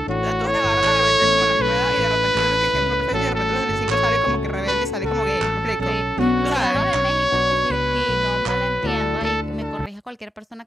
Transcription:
Already playing: A3 D4 E4 F#4 A4
0.06 A1 A2 A3 C#4 E4 F#4 C#5
0.46 E4 C#5
0.64 G1
0.83 A1 A4, clap
1.21 A1 A3 C#4 E4 C#5
1.41 A3 C#4 E4
1.60 B1 A4 B4
1.98 A1 E4
2.35 A1 A4, clap
2.73 C#2 C#4
3.11 A1 A2 A3 C#4 F#4 A4 C#5
3.35 A4
3.51 F#4
3.69 G1
3.88 A1 A4 C#5, clap
4.26 C#2 A3 C#4 F#4 C#5
4.46 A3 C#4 F#4 C#5
4.65 A4 B4
5.03 C#2 F#4 A4
5.41 A1 A4, clap
5.79 B1 C#4 A4
6.16 B1 B3 D4 F#4 C#5
6.55 F#4 C#5
6.74 A1
6.93 B1 C#5, clap
7.31 B1 B3 D4 F#4 C#5
7.49 B3 D4 F#4 C#5
7.70 C#2 B4 C#5
8.08 B1 F#4
8.46 B1 B4 C#5, clap
8.82 D2 D3 A3 E4 F#4 D5
8.87 A4
9.21 D2 D3 A4
9.59 F#4 A4
9.79 C#2

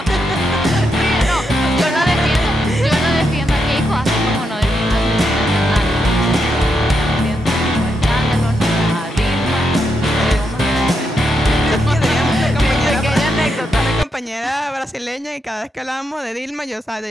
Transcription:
0.06 G1 G2 D3 G3, kick, open hi-hat
0.36 F1 F2 C3 F3, open hi-hat
0.64 D1 D2 A2, snare, open hi-hat
0.92 D1 D2 A2 D3, open hi-hat
1.21 muted picked electric bass stroke, muted distorted electric guitar stroke, muted overdriven electric guitar stroke, kick, open hi-hat
1.50 C2 C3 G3 C4, open hi-hat
1.78 muted distorted electric guitar stroke, muted overdriven electric guitar stroke, muted picked electric bass stroke, snare, open hi-hat
2.07 D1 D2 A2 D3, open hi-hat
2.35 D1 D2 A2 D3, kick, open hi-hat
2.63 D1 D2 A2, open hi-hat
2.92 E1 E2 B2 E3, snare, open hi-hat
3.20 D1 D2 A2, snare, open hi-hat
3.49 D1 D2 A2 D3, kick, open hi-hat
3.77 D1 D2 A2, open hi-hat
4.05 A1 A2 E3 A3, snare, open hi-hat
4.35 muted overdriven electric guitar stroke, muted picked electric bass stroke, muted distorted electric guitar stroke, open hi-hat
4.62 A1 A2 E3 A3, kick, open hi-hat
4.90 kick, open hi-hat
5.19 D1 D2 A2 D3, snare, open hi-hat
5.47 G1 G2 D3 G3, open hi-hat
5.76 D1 D2 A2 D3, kick, open hi-hat
6.05 A#1 A#2 F3 A#3, kick, open hi-hat
6.21 snare
6.32 D1 D2 A2 D3, snare, open hi-hat
6.61 kick, open hi-hat
6.89 D1 D2 A2 D3, kick, open hi-hat
7.17 D1 D2 A2, open hi-hat
7.46 E1 E2 B2 E3, snare, open hi-hat
7.74 D1 D2 A2, open hi-hat
8.02 D1 D2 A2 D3, kick, open hi-hat
8.31 D1 D2 A2, open hi-hat
8.60 A1 A2 E3 A3, snare, open hi-hat
8.89 muted picked electric bass stroke, muted distorted electric guitar stroke, muted overdriven electric guitar stroke, open hi-hat
9.17 G1 G2 D3 G3, kick, open hi-hat
9.46 F1 F2 C3 F3, open hi-hat
9.74 D1 D2 A2, snare, open hi-hat
10.03 D1 D2 A2 D3, snare, open hi-hat
10.30 muted overdriven electric guitar stroke, muted picked electric bass stroke, muted distorted electric guitar stroke, kick, open hi-hat
10.59 C2 C3 G3 C4, open hi-hat
10.75 snare
10.87 muted overdriven electric guitar stroke, muted distorted electric guitar stroke, muted picked electric bass stroke, snare, open hi-hat
11.17 D1 D2 A2 D3, open hi-hat
11.45 D1 D2 A2 D3, kick, open hi-hat
11.73 D1 D2 A2, open hi-hat
12.01 E1 E2 B2 E3, snare, open hi-hat
12.31 D1 D2 A2, snare, open hi-hat
12.59 D1 D2 A2 D3, kick, open hi-hat
12.88 D1 D2 A2, open hi-hat
13.15 A1 A2 E3 A3, snare, open hi-hat
13.45 muted overdriven electric guitar stroke, muted picked electric bass stroke, muted distorted electric guitar stroke, open hi-hat
13.73 A1 A2 E3 A3, kick, open hi-hat

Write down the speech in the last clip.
sí, no, yo no defiendo, yo no defiendo a Keiko, así como no defiendo a Cristina Fernández, ¿me entendés? O sea, que está metida en todo tipo de escándalos, ni a Dilma. La Dilma. este, a la- que teníamos una Sí, compañera, anécdota. una compañera brasileña y cada vez que hablábamos de Dilma, yo, ¿sabes?